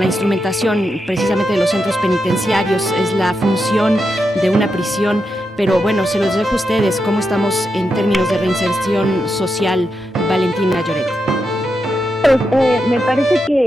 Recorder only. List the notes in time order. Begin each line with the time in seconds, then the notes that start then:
0.05 A4
1.18 B4
1.37 C5
1.55 D5
1.74 E5
1.92 C5
2.30 B4
2.67 G4
2.86 A4
3.10 A4
3.43 B4
3.62 C5
3.80 D5
4.00 E5
4.18 D5
4.35 D5
4.54 C5
5.29 C5
5.66 B4
6.04 D5
6.23 E5
6.41 C5
6.80 B4
6.97 A4
7.16 G4
7.36 A4
7.92 B4
8.28 D5
8.48 E5
8.67 C5
8.84 B4
9.03 A4
10.16 A4
10.54 C5
10.58 B4
10.73 C5
10.91 D5
11.11 C5
11.29 C5
11.48 A4
11.67 B4
11.85 A4
12.59 A4
12.78 B4
12.95 C5
13.14 D5
13.35 E5